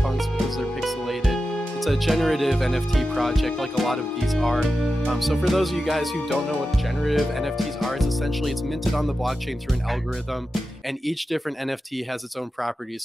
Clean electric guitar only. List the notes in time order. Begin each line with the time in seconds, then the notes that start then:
Already playing: G#4
0.20 A#4
0.83 B4
1.25 G#4
2.10 F4
2.95 D#4
3.58 F4
3.80 F4
4.22 D#4
4.64 D4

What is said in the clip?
Punks because they're pixelated. It's a generative NFT project, like a lot of these are. Um, so for those of you guys who don't know what generative NFTs are, it's essentially it's minted on the blockchain through an algorithm, and each different NFT has its own properties.